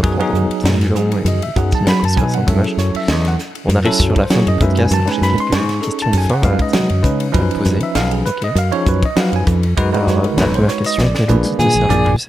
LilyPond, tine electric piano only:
\new Staff \with { instrumentName = "Tine electric piano" } { \time 4/4 \key gis \phrygian \tempo 4 = 99 << { r2 dis''16 e''16 fis''16 a''16 b''16 a''16 gis''16 fis''16 | e''16 gis'16 cis''16 e''16 dis''16 fis''16 r4 r16 bis'16 cis''16 dis''16 e''16 gis''16 | a''16 gis''16 b''16 bis''16 cis'''8. a''16 gis''16 fis''16 eis''16 dis''4 r16 | r8. e''16 eis''16 gis'16 b'16 dis''16 eis''16 gis'16 b'16 dis''16 eis''16 gis''16 r8 |
r8 cis''16 ais'16 b'16 bis'16 cis''16 dis''16 d''4.~ d''16 r16 | } \\ { <fis b dis' gis'>16 <fis b dis' gis'>4 r16 <fis b dis' gis'>8. r16 <fis b dis' gis'>8. r16 <fis b dis' b'>16 r16 | <fis cis' e' a'>4. r8. <fis cis' e' a'>8 r16 <fis cis' e' gis'>8 <gis cis' dis' b'>8 | r16 <gis cis' dis' b'>4 r16 <cis' dis' gis' a'>8. r16 <gis cis' dis' b'>8. r16 <gis cis' dis' b'>16 r16 | <eis cis' dis' b'>4. r8. <eis cis' dis' cis''>8 r16 <eis cis' dis' b'>8. r16 |
<gis dis' fis' b'>16 <gis dis' fis' b'>4 r16 <gis dis' fis' b'>8 r8 <ais d' gis' b'>8. r16 <ais d' gis' d''>16 r16 | } >> }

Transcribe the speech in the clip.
apprendre euh, tout du long et, et continuer à construire son image. On arrive sur la fin du podcast. Alors, j'ai quelques questions de fin à te, à te poser. Ok. Alors, euh, la première question quel outil te sert le plus